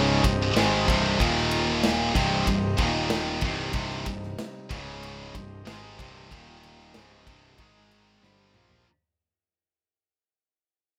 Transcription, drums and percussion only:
0.24 kick medium
0.24 ride medium
0.56 snare loud
0.56 ride medium
0.88 kick loud
0.88 ride medium
1.20 kick loud
1.20 ride loud
1.37 snare soft
1.51 ride medium
1.83 snare loud
1.83 ride loud
2.15 kick loud
2.15 ride medium
2.47 kick loud
2.47 ride loud
2.78 kick loud
2.78 ride medium
3.10 snare loud
3.10 ride loud
3.41 kick loud
3.41 ride medium
3.73 kick loud
3.73 ride loud
3.90 snare soft
4.06 kick loud
4.06 ride medium
4.23 snare soft
4.38 snare loud
4.38 ride loud
4.71 kick loud
4.71 ride medium
5.03 ride loud
5.35 kick loud
5.35 ride medium
5.67 snare loud
5.67 ride loud
5.99 kick loud
5.99 ride medium
6.31 kick loud
6.31 ride loud
6.63 ride medium
6.79 snare soft
6.94 snare loud
6.94 ride loud
7.27 kick loud
7.27 ride medium
7.58 kick loud
7.58 ride loud
7.91 ride medium
8.23 snare medium
8.54 mid tom medium
8.69 floor tom loud

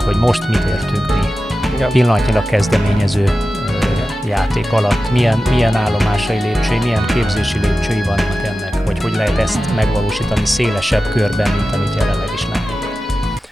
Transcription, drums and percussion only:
0.00 kick loud
0.00 closed hi-hat loud
0.14 closed hi-hat soft
0.28 closed hi-hat medium
0.41 closed hi-hat medium
0.54 kick loud
0.54 snare loud
0.54 clap medium
0.54 closed hi-hat medium
0.68 closed hi-hat soft
0.82 closed hi-hat medium
0.95 closed hi-hat medium
1.09 kick loud
1.09 closed hi-hat medium
1.23 closed hi-hat medium
1.37 closed hi-hat medium
1.50 closed hi-hat medium
1.63 kick loud
1.63 snare loud
1.63 clap loud
1.63 closed hi-hat medium
1.78 closed hi-hat medium
1.91 closed hi-hat medium
2.05 closed hi-hat soft
2.18 kick loud
2.18 closed hi-hat medium
2.32 closed hi-hat soft
2.46 closed hi-hat medium
2.60 closed hi-hat medium
2.72 kick loud
2.72 snare loud
2.72 clap loud
2.72 closed hi-hat medium
2.86 closed hi-hat medium
3.00 closed hi-hat medium
3.14 closed hi-hat medium
3.27 kick loud
3.27 closed hi-hat medium
3.41 closed hi-hat medium
3.55 closed hi-hat medium
3.68 closed hi-hat soft
3.82 kick loud
3.82 snare loud
3.82 clap loud
3.82 closed hi-hat loud
3.96 closed hi-hat soft
4.09 closed hi-hat medium
4.23 closed hi-hat medium
4.37 kick loud
4.37 closed hi-hat loud
4.50 closed hi-hat soft
4.64 closed hi-hat medium
4.78 closed hi-hat medium
4.91 kick loud
4.91 snare loud
4.91 clap loud
4.91 closed hi-hat medium
5.05 closed hi-hat medium
5.19 closed hi-hat medium
5.32 closed hi-hat medium
5.46 kick loud
5.46 closed hi-hat loud
5.59 closed hi-hat medium
5.73 closed hi-hat medium
5.86 closed hi-hat medium
6.00 kick loud
6.00 snare loud
6.00 clap medium
6.00 closed hi-hat medium
6.14 closed hi-hat medium
6.27 closed hi-hat medium
6.41 closed hi-hat medium
6.55 kick loud
6.55 closed hi-hat loud
6.69 closed hi-hat soft
6.82 closed hi-hat medium
6.96 closed hi-hat medium
7.09 kick loud
7.09 snare loud
7.09 clap loud
7.09 closed hi-hat medium
7.23 closed hi-hat medium
7.36 closed hi-hat medium
7.50 closed hi-hat medium
7.64 kick loud
7.64 closed hi-hat medium
7.77 closed hi-hat medium
7.91 closed hi-hat medium
8.04 closed hi-hat soft
8.18 kick loud
8.18 snare loud
8.18 clap loud
8.18 closed hi-hat medium
8.32 closed hi-hat medium
8.45 closed hi-hat medium
8.59 closed hi-hat medium
8.73 kick loud
8.73 closed hi-hat loud
8.87 closed hi-hat medium
9.00 closed hi-hat medium
9.14 closed hi-hat medium
9.27 kick loud
9.27 snare medium
9.27 closed hi-hat medium
9.41 closed hi-hat medium
9.55 closed hi-hat medium
9.55 mid tom loud
9.68 closed hi-hat medium
9.68 floor tom medium
9.82 kick loud
9.82 closed hi-hat loud
9.95 closed hi-hat medium
10.09 closed hi-hat medium
10.23 closed hi-hat soft
10.36 kick loud
10.36 snare loud
10.36 clap medium
10.36 closed hi-hat medium
10.51 closed hi-hat medium
10.64 closed hi-hat medium
10.77 closed hi-hat medium
10.91 kick loud
10.91 closed hi-hat loud
11.05 closed hi-hat soft
11.19 closed hi-hat medium
11.33 closed hi-hat medium
11.45 kick loud
11.45 snare loud
11.45 clap medium
11.45 closed hi-hat medium
11.59 closed hi-hat medium
11.73 closed hi-hat medium
11.87 closed hi-hat medium
12.00 kick loud
12.00 closed hi-hat medium
12.14 closed hi-hat medium
12.28 closed hi-hat medium
12.41 closed hi-hat medium
12.55 kick loud
12.55 snare loud
12.55 clap loud
12.55 closed hi-hat medium
12.69 closed hi-hat medium
12.82 closed hi-hat medium
12.96 closed hi-hat soft
13.09 kick loud
13.09 closed hi-hat loud
13.23 closed hi-hat medium

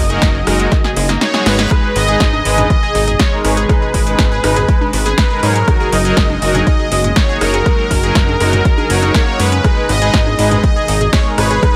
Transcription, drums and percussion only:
0.10 closed hi-hat medium
0.22 kick loud
0.22 snare loud
0.22 closed hi-hat medium
0.47 cross-stick medium
0.47 open hi-hat loud
0.60 closed hi-hat medium
0.72 kick loud
0.72 snare medium
0.72 closed hi-hat medium
0.84 snare medium
0.97 open hi-hat loud
1.09 snare medium
1.09 closed hi-hat medium
1.21 snare medium
1.21 closed hi-hat medium
1.34 snare medium
1.46 snare loud
1.46 open hi-hat loud
1.59 snare medium
1.59 closed hi-hat medium
1.71 kick loud
1.71 cross-stick medium
1.71 closed hi-hat medium
1.96 open hi-hat loud
2.08 closed hi-hat medium
2.20 kick loud
2.20 snare loud
2.20 closed hi-hat medium
2.33 high conga medium
2.45 open hi-hat loud
2.58 closed hi-hat medium
2.58 mid tom loud
2.58 high conga medium
2.70 kick loud
2.70 closed hi-hat medium
2.95 open hi-hat loud
3.08 closed hi-hat medium
3.08 mid tom medium
3.19 kick loud
3.19 snare loud
3.19 closed hi-hat medium
3.45 cross-stick medium
3.45 open hi-hat loud
3.57 closed hi-hat medium
3.69 kick loud
3.69 cross-stick medium
3.69 closed hi-hat medium
3.94 kick medium
3.94 open hi-hat loud
4.07 closed hi-hat medium
4.19 kick loud
4.19 snare loud
4.19 closed hi-hat medium
4.44 cross-stick medium
4.44 open hi-hat loud
4.56 closed hi-hat medium
4.56 mid tom loud
4.69 kick loud
4.69 closed hi-hat medium
4.81 high conga loud
4.93 open hi-hat loud
5.06 snare soft
5.06 closed hi-hat medium
5.18 kick loud
5.18 snare loud
5.18 closed hi-hat medium
5.43 open hi-hat loud
5.56 closed hi-hat medium
5.68 kick loud
5.68 cross-stick medium
5.68 closed hi-hat medium
5.92 open hi-hat loud
6.05 closed hi-hat medium
6.17 kick loud
6.17 snare loud
6.17 closed hi-hat medium
6.30 high conga medium
6.42 open hi-hat loud
6.55 closed hi-hat medium
6.55 mid tom medium
6.55 high conga medium
6.67 kick loud
6.67 closed hi-hat medium
6.92 open hi-hat loud
7.04 closed hi-hat medium
7.04 mid tom medium
7.16 kick loud
7.16 snare loud
7.16 closed hi-hat medium
7.41 cross-stick medium
7.41 open hi-hat loud
7.54 closed hi-hat medium
7.66 kick loud
7.66 cross-stick medium
7.66 closed hi-hat medium
7.91 kick medium
7.91 open hi-hat loud
7.91 high conga medium
8.03 closed hi-hat medium
8.15 kick loud
8.15 snare loud
8.15 closed hi-hat medium
8.28 high conga medium
8.40 cross-stick medium
8.40 open hi-hat loud
8.53 closed hi-hat medium
8.53 mid tom medium
8.65 kick loud
8.65 closed hi-hat soft
8.78 high conga medium
8.90 open hi-hat loud
9.02 snare soft
9.02 closed hi-hat medium
9.14 kick loud
9.14 snare loud
9.14 closed hi-hat medium
9.40 open hi-hat loud
9.52 closed hi-hat medium
9.64 kick loud
9.64 cross-stick medium
9.64 closed hi-hat medium
9.89 open hi-hat loud
10.02 closed hi-hat medium
10.14 kick loud
10.14 snare loud
10.14 closed hi-hat soft
10.27 high conga medium
10.39 open hi-hat loud
10.51 closed hi-hat medium
10.51 mid tom loud
10.51 high conga medium
10.64 kick loud
10.64 closed hi-hat soft
10.88 open hi-hat loud
11.01 closed hi-hat medium
11.01 mid tom medium
11.13 kick loud
11.13 snare loud
11.13 closed hi-hat medium
11.38 cross-stick medium
11.38 open hi-hat loud
11.51 closed hi-hat medium
11.63 kick loud
11.63 cross-stick medium
11.63 closed hi-hat medium

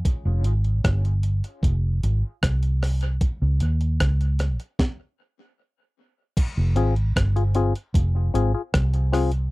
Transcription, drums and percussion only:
0.05 kick loud
0.05 closed hi-hat medium
0.44 closed hi-hat medium
0.65 closed hi-hat soft
0.84 kick loud
0.84 cross-stick loud
0.84 closed hi-hat medium
1.05 closed hi-hat soft
1.23 closed hi-hat medium
1.44 closed hi-hat medium
1.63 kick loud
1.63 closed hi-hat medium
2.03 closed hi-hat medium
2.43 kick loud
2.43 cross-stick loud
2.43 closed hi-hat loud
2.63 closed hi-hat soft
2.83 cross-stick medium
2.83 open hi-hat medium
3.01 closed hi-hat soft
3.21 kick loud
3.21 closed hi-hat medium
3.60 closed hi-hat medium
3.81 closed hi-hat soft
4.00 kick loud
4.00 cross-stick loud
4.00 closed hi-hat medium
4.21 closed hi-hat soft
4.39 cross-stick medium
4.39 closed hi-hat medium
4.60 closed hi-hat soft
4.79 kick loud
4.79 snare medium
6.37 kick loud
6.37 closed hi-hat medium
6.37 crash loud
6.76 closed hi-hat medium
6.96 closed hi-hat soft
7.16 kick loud
7.16 cross-stick loud
7.16 closed hi-hat medium
7.37 closed hi-hat soft
7.55 closed hi-hat medium
7.76 closed hi-hat medium
7.94 kick loud
7.94 closed hi-hat loud
8.35 closed hi-hat medium
8.74 kick loud
8.74 cross-stick loud
8.74 closed hi-hat loud
8.94 closed hi-hat medium
9.13 cross-stick medium
9.13 open hi-hat medium
9.32 closed hi-hat medium

